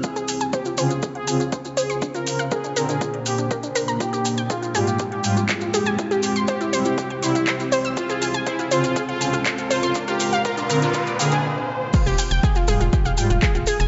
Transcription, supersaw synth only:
\new Staff \with { instrumentName = "Supersaw synth" } { \time 4/4 \key f \minor \tempo 4 = 121 aes'8. r16 g'8 aes'8 r16 aes'8 r8. aes'8 | r16 bes'8 r16 aes'8 r16 aes'8 r16 g'8 r4 | g'8. r16 f'8 g'8 r16 g'8 r8. g'8 | r16 g'8 r16 g'8 r16 g'8 r16 e'8 r4 |
f'8. r16 e'8 f'8 r16 f'8 r8. f'8 | r16 g'8 r16 f'8 r16 f'8 r16 aes'8 r4 | r1 | }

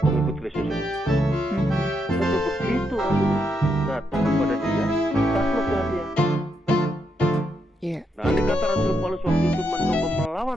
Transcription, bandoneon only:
\new Staff \with { instrumentName = "Bandoneon" } { \time 4/4 \key d \minor \tempo 4 = 117 << { r4 f''16 g''8. a''8 f''8 e''16 g''8. | a''16 a''8. g''16 f''8 e''4.~ e''16 r8 | b'16 cis''8. ees''8 e''8 cis''4. r8 | <f' a' d''>8 r8 <f' a' d''>8 r8 <f' a' d''>8 r4. |
\key d \major r1 | } \\ { r4 r16 d''8. <cis'' e''>4~ <cis'' e''>16 <cis'' e''>8. | <c'' f''>16 <c'' f''>4. <g' bes'>2 r16 | <e' gis'>16 <e' gis'>4.~ <e' gis'>16 <e' g'>2 | r1 |
r1 | } >> }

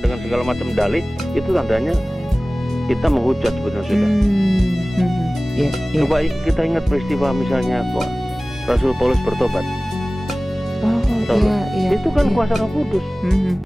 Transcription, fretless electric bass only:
\new Staff \with { instrumentName = "Fretless electric bass" } { \clef bass \time 6/8 \key e \mixolydian \tempo 4. = 53 e,,2~ e,,8 fis,,8 | e,,2~ e,,8 a,,8 | b,,2~ b,,8 a,,8 | b,,2~ b,,8 e,,8 |
fis,,2~ fis,,8 e,,8 | fis,,2~ fis,,8 fis,,8 | }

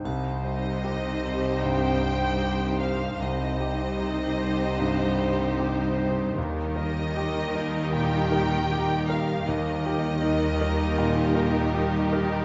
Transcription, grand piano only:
\new Staff \with { instrumentName = "Grand piano" } { \time 4/4 \key c \minor \tempo 4 = 77 c,8 c''8 g'8 c''8 g,8 c''8 g'8 c''8 | c,8 g'8 ees'8 c''8 g,8 c''8 g'8 c''8 | ees,8 bes'8 g'8 bes'8 bes,8 bes'8 g'8 bes'8 | ees,8 g'8 ees'8 bes'8 bes,8 bes'8 g'8 bes'8 | }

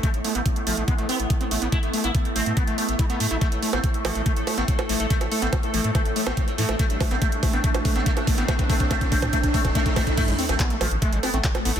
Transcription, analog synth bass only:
\new Staff \with { instrumentName = "Analog synth bass" } { \clef bass \time 4/4 \key a \minor \tempo 4 = 142 r16 a,,16 r16 a,,16 r8 a,,16 a,,16 r16 a,,16 r16 a,,16 r8 a,,16 a,,16 | r16 a,,16 r16 a,,16 r8 a,,16 a,16 r16 a,,16 r16 a,,16 r8 a,16 a,,16 | r16 a,,16 r16 a,,16 r8 a,,16 a,,16 r16 a,,16 r16 a,,16 r8 a,,16 a,,16 | r16 a,,16 r16 a,,16 r8 a,,16 a,16 r16 a,,16 r16 a,,16 r8 a,16 a,,16 |
r16 a,,16 r16 a,,16 r8 a,,16 a,,16 r16 a,,16 r16 a,,16 r8 a,,16 a,,16 | r16 a,,16 r16 a,,16 r8 a,,16 a,16 r16 a,,16 r16 e,,16 r8 a,,16 a,,16 | r16 a,,16 r16 a,,16 r8 a,,16 a,,16 r16 a,,16 r16 a,,16 r8 a,,16 a,,16 | }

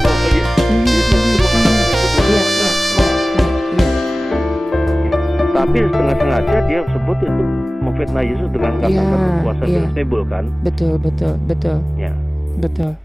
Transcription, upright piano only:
\new Staff \with { instrumentName = "Upright piano" } { \time 4/4 \key d \minor \tempo 4 = 112 << { <f' bes' c'' d''>4 <f' bes' c'' d''>4 <f' bes' c'' d''>4 <f' bes' c'' e'' f''>4 | <g, e' g' c'' d''>8 r4 <e' g' c'' d''>8 r16 <e' g' c'' d''>8 r16 <c' e' g' c'' e''>8 r8 | a'8. <e' c''>8. <f' d''>8 <f' d''>4 <a' e''>8 <f' d''>8 | <g' e''>2. r4 |
<e' f' a' d''>1~ | <e' f' a' d''>1 | } \\ { r1 | r1 | <f d' e'>4. r8 <f d' e'>8 r4. | r4. <g c' e'>8 r2 |
d,1~ | d,1 | } >> }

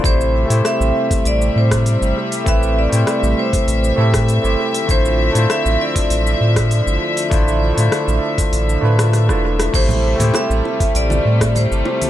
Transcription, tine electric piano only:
\new Staff \with { instrumentName = "Tine electric piano" } { \time 4/4 \key a \minor \tempo 4 = 99 <a c' e' g' c''>8. <a c' e' g' c''>2.~ <a c' e' g' c''>16 | <a c' e' g' b'>8. <a c' e' g' c''>4.~ <a c' e' g' c''>16 <a c' e' g' a'>8. <a c' e' g' c''>8. | <a d' e' f' c''>8. <a d' e' f' c''>2.~ <a d' e' f' c''>16 | <a d' e' f' c''>8. <a d' e' f' c''>4.~ <a d' e' f' c''>16 <a d' e' f' b'>8. <a d' e' f' d''>8. |
<a c' e' g' c''>8. <a c' e' g' c''>2.~ <a c' e' g' c''>16 | }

